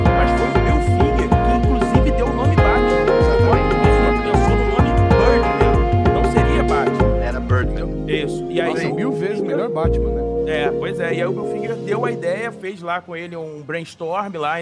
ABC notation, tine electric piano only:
X:1
M:4/4
L:1/16
Q:"Swing 16ths" 1/4=95
K:Bbdor
V:1 name="Tine electric piano"
[D,A,B,F]3 [D,A,B,F] z2 [D,A,B,F] z [D,A,B,F] z2 [D,A,B,F] z2 [D,A,B,F] z | [E,A,CF]3 [E,A,CF] z2 [E,A,CF] z [E,A,CF] z2 [E,A,CF] z2 [D,A,B,F]2 | [D,A,B,F]3 [D,A,B,F] z2 [D,A,B,F] z [D,A,B,F] z2 [D,A,B,F] z4 | [E,A,CF]3 [E,A,CF] z2 [E,A,CF] z [E,A,CF] z2 [E,A,CF] z2 [D,A,B,F]2 |
[D,A,B,F]3 [D,A,B,F] z2 [D,A,B,F] z [D,A,B,F] z2 [D,A,B,F] z4 |]